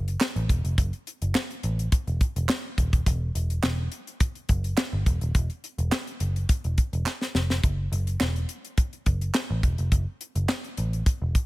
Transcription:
Already playing: picked electric bass F#1
0.08 closed hi-hat
0.20 snare, clap
0.36 picked electric bass A1, closed hi-hat
0.49 picked electric bass E1, kick, closed hi-hat
0.64 picked electric bass F1, closed hi-hat
0.78 picked electric bass F#1, kick, closed hi-hat
0.93 closed hi-hat
1.07 closed hi-hat
1.22 picked electric bass F#1, closed hi-hat
1.35 snare, clap
1.51 closed hi-hat
1.63 picked electric bass A1, closed hi-hat
1.79 closed hi-hat
1.92 kick, closed hi-hat
2.07 picked electric bass E1, closed hi-hat
2.21 kick, closed hi-hat
2.36 picked electric bass E1, closed hi-hat
2.49 snare, clap
2.78 picked electric bass D#1, kick, closed hi-hat
2.93 kick, closed hi-hat
3.06 picked electric bass E1, kick, closed hi-hat
3.35 picked electric bass E1, closed hi-hat
3.50 closed hi-hat
3.63 picked electric bass E1, snare, clap
3.92 closed hi-hat
4.07 closed hi-hat
4.20 kick, closed hi-hat
4.35 closed hi-hat
4.49 picked electric bass F#1, kick, closed hi-hat
4.64 closed hi-hat
4.77 snare, clap
4.93 picked electric bass G1
5.06 picked electric bass E1, kick, closed hi-hat
5.21 picked electric bass D#1, closed hi-hat
5.35 picked electric bass E1, kick, closed hi-hat
5.50 closed hi-hat
5.64 closed hi-hat
5.78 picked electric bass E1, closed hi-hat
5.92 snare, clap
6.07 closed hi-hat
6.20 picked electric bass F#1, closed hi-hat
6.36 closed hi-hat
6.49 kick, closed hi-hat
6.64 picked electric bass E1, closed hi-hat
6.78 kick, closed hi-hat
6.93 picked electric bass E1, closed hi-hat
7.06 snare, clap
7.21 snare
7.35 picked electric bass F1, snare
7.50 snare
7.63 picked electric bass F#1, kick, closed hi-hat
7.92 picked electric bass F#1, closed hi-hat
8.07 closed hi-hat
8.20 picked electric bass E1, snare, clap
8.36 closed hi-hat
8.49 closed hi-hat
8.65 closed hi-hat
8.78 kick, closed hi-hat
8.93 closed hi-hat
9.06 picked electric bass F#1, kick, closed hi-hat
9.21 closed hi-hat
9.34 snare, clap
9.50 picked electric bass A1
9.63 picked electric bass E1, kick, closed hi-hat
9.78 picked electric bass F1, closed hi-hat
9.92 picked electric bass F#1, kick, closed hi-hat
10.21 closed hi-hat
10.35 picked electric bass F#1, closed hi-hat
10.49 snare, clap
10.64 closed hi-hat
10.77 picked electric bass A1, closed hi-hat
10.93 closed hi-hat
11.06 kick, closed hi-hat
11.22 picked electric bass E1
11.35 kick, closed hi-hat

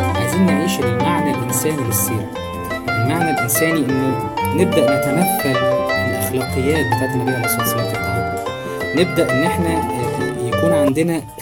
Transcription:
Already playing: nylon-string guitar F#2 F#3
0.00 nylon-string guitar C4 D4
0.09 mandolin E4
0.13 nylon-string guitar F#3 C4 D4, mandolin D4
0.30 nylon-string guitar G2, mandolin E4
0.47 nylon-string guitar G3 C4 E4, mandolin C4
0.62 nylon-string guitar G3 C4 E4
0.80 nylon-string guitar G2, mandolin B3
0.96 nylon-string guitar F3 G3 B3, mandolin D4
1.15 nylon-string guitar F3 G3 B3
1.31 nylon-string guitar C3, mandolin C4
1.42 mandolin C4
1.49 nylon-string guitar B3 C4 E4, mandolin C4
1.57 mandolin C4
1.63 nylon-string guitar B3, mandolin C4
1.68 nylon-string guitar C4 E4, mandolin C4
1.78 mandolin C4
1.84 nylon-string guitar G2, mandolin C4
1.91 mandolin C4
1.98 mandolin C4, nylon-string guitar C4
2.02 nylon-string guitar B3 E4
2.07 mandolin C4
2.18 nylon-string guitar B3 C4 E4
2.35 nylon-string guitar F2, mandolin C5
2.53 nylon-string guitar A3 C4 F4
2.69 nylon-string guitar A3 C4 F4, mandolin E5
2.86 nylon-string guitar C3, mandolin F5
3.04 nylon-string guitar A3 C4 F4
3.21 nylon-string guitar A3 C4 F4, mandolin G5
3.37 nylon-string guitar D3, mandolin F5
3.55 nylon-string guitar D4 E4 F4, mandolin E5
3.71 nylon-string guitar D4 E4 F4, mandolin D5
3.89 nylon-string guitar A2, mandolin A4
4.08 nylon-string guitar D4 E4 F4
4.23 nylon-string guitar D4 E4 F4
4.37 nylon-string guitar G2, mandolin A#4
4.57 nylon-string guitar A#3 D4 G4
4.72 nylon-string guitar A#3 D4 G4, mandolin D5
4.88 mandolin F5
4.92 nylon-string guitar D3
5.09 nylon-string guitar A#3 D4 G4
5.21 nylon-string guitar A#3 D4, mandolin G5
5.25 nylon-string guitar G4
5.39 nylon-string guitar C3, mandolin E5
5.54 mandolin D5
5.61 nylon-string guitar C4 E4 G4
5.71 mandolin C5
5.78 nylon-string guitar C4 E4 G4
5.89 mandolin E5
5.95 nylon-string guitar G2
6.12 nylon-string guitar C4 E4 G4
6.29 nylon-string guitar C4 E4 G4
6.41 mandolin F5
6.46 nylon-string guitar F2
6.63 nylon-string guitar C4 F4 A4
6.75 nylon-string guitar C4, mandolin A#5
6.80 nylon-string guitar F4 A4
6.92 nylon-string guitar C3, mandolin A5
7.14 nylon-string guitar C4 F4 A4
7.27 mandolin G5
7.32 nylon-string guitar C4 F4 A4
7.44 mandolin F5
7.48 nylon-string guitar A#2
7.59 mandolin D5
7.66 nylon-string guitar D4 G4 A#4
7.78 nylon-string guitar D4, mandolin E5
7.82 nylon-string guitar G4 A#4
7.94 nylon-string guitar F2, mandolin F5
8.15 nylon-string guitar D4 G4 A#4
8.32 nylon-string guitar D4 G4 A#4
8.46 nylon-string guitar C3, mandolin C5
8.65 nylon-string guitar C4 F4 A4
8.81 nylon-string guitar C4 F4 A4, mandolin E5
8.97 nylon-string guitar C3, mandolin F5
9.16 nylon-string guitar C4 E4 A#4
9.29 nylon-string guitar C4, mandolin E5
9.33 nylon-string guitar E4 A#4
9.46 nylon-string guitar F2, mandolin A4
9.54 mandolin A4
9.61 mandolin A4
9.67 nylon-string guitar A3 C4 F4, mandolin A4
9.76 mandolin A4
9.82 nylon-string guitar A3 C4 F4, mandolin A4
9.89 mandolin A4
9.99 nylon-string guitar D3, mandolin A4
10.07 mandolin A4
10.14 nylon-string guitar C4, mandolin A4
10.18 nylon-string guitar D4 F#4, mandolin A4
10.35 nylon-string guitar C4 D4 F#4
10.50 nylon-string guitar G2, mandolin D5
10.68 nylon-string guitar A3 D4 G4
10.85 nylon-string guitar A3

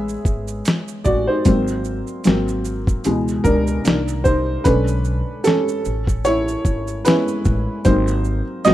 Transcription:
Already playing: upright bass A1, upright piano G#3 B3 C#4 G#4 E5
0.09 shaker
0.25 upright bass G#1, kick, shaker
0.48 shaker
0.65 snare, closed hi-hat, shaker
0.88 shaker
1.05 upright bass A1, upright piano F#4 D5, kick, shaker
1.27 upright piano D#4 C5
1.45 upright bass G#1, upright piano F#3 A#3 C4, kick, closed hi-hat, shaker
1.68 shaker
1.85 shaker
2.07 shaker
2.24 upright bass G#1, upright piano F#3 A#3 C4, snare, closed hi-hat, shaker
2.48 shaker
2.65 shaker
2.87 kick, shaker
3.04 upright bass C#2, upright piano B2 E3 G#3, closed hi-hat, shaker
3.28 shaker
3.44 upright bass C#2, upright piano D4 A#4, kick, shaker
3.67 shaker
3.84 upright bass C2, upright piano D#3 A#3 D4, snare, closed hi-hat, shaker
4.08 shaker
4.24 upright piano D#4 C5, kick, shaker
4.64 upright bass B1, upright piano D3 A3 C#4 D4 B4, kick, closed hi-hat, shaker
4.88 shaker
5.05 shaker
5.44 upright piano C#4 A4, snare, closed hi-hat, shaker
5.68 shaker
5.85 upright bass A1, shaker
6.07 kick, shaker
6.25 upright piano E4 C#5, closed hi-hat, shaker
6.48 shaker
6.65 upright bass G#1, kick, shaker
6.88 shaker
7.05 upright piano G#3 B3 C#4 E4 B4, snare, closed hi-hat, shaker
7.28 shaker
7.45 upright bass A1, kick, shaker
7.85 upright bass G#1, upright piano F#3 A#3 C4 D#4 C5, kick, closed hi-hat, shaker
8.08 shaker
8.25 shaker
8.65 upright bass G#1, upright piano F#3 A#3 C4 F#4 D#5, snare, closed hi-hat, shaker

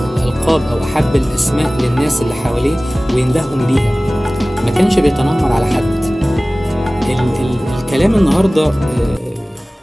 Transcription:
Already playing: string machine E3 A3 D4 F#4, tine electric piano A3 D4 E4 F#4 B4, synth texture E6
0.17 fretless electric bass E1, kick, cabasa
0.33 tine electric piano A3 D4 E4 F#4 C#5, cabasa
0.49 snare, cabasa
0.82 high conga, cabasa
0.99 fretless electric bass B1, tine electric piano A3 C#4 E4 F#4 B4, high conga, low conga, cabasa
1.15 fretless electric bass B1, string machine C#3 B3 E4, kick, cabasa
1.46 tine electric piano A3 C#4 E4 F#4 B4, high conga, low conga, cabasa
1.65 cabasa, low woodblock
1.79 snare, cabasa
1.97 tine electric piano A3 C#4 E4 F#4 A4, low woodblock
2.13 cabasa
2.31 cabasa
2.44 fretless electric bass B1, tine electric piano A3 C#4 E4 F#4 B4, kick, cabasa
2.78 cabasa
2.94 tine electric piano A3 C#4 E4 F#4 C#5, kick, cabasa
3.09 snare, cabasa
3.42 fretless electric bass F#1, cabasa
3.59 tine electric piano G#3 C#4 E4 F#4 B4, low conga, cabasa
3.75 fretless electric bass F#1, string machine E3 G#3 B3 F#4, clean electric guitar G#4, kick, cabasa
4.07 tine electric piano G#3 C#4 E4 F#4 B4, high conga, low conga, cabasa
4.25 cabasa, low woodblock
4.40 snare, cabasa
4.57 tine electric piano G#3 C#4 E4 F#4 A#4, low woodblock
4.73 clean electric guitar F#4, cabasa
4.91 kick, cabasa
5.04 fretless electric bass C#2, tine electric piano G#3 C#4 E4 F#4 B4, cabasa
5.39 fretless electric bass F#1, kick, cabasa
5.54 tine electric piano G#3 C#4 E4 F#4 C#5, cabasa
5.71 clean electric guitar E4, snare, cabasa
6.03 high conga, cabasa
6.20 fretless electric bass C#2, tine electric piano G#3 C#4 E4 F#4 B4, high conga, low conga, cabasa
6.36 fretless electric bass F#1, string machine G#4, clean electric guitar G#4, kick, cabasa
6.67 tine electric piano G#3 C#4 E4 F#4 B4, high conga, low conga, cabasa
6.86 cabasa, low woodblock
7.02 snare, cabasa
7.17 tine electric piano G#3 C#4 E4 F#4 A#4, low woodblock
7.34 cabasa
7.52 cabasa
7.65 tine electric piano G#3 C#4 E4 F#4 B4, kick, cabasa
7.99 fretless electric bass F#1, cabasa
8.16 tine electric piano G#3 C#4 E4 F#4 C#5, kick, cabasa
8.31 fretless electric bass F#1, snare, cabasa
8.65 fretless electric bass C#2, cabasa
8.81 tine electric piano A3 D4 E4 F#4 B4, low conga, cabasa
8.97 fretless electric bass E1, string machine D3 E3 F#3 E4, kick, cabasa

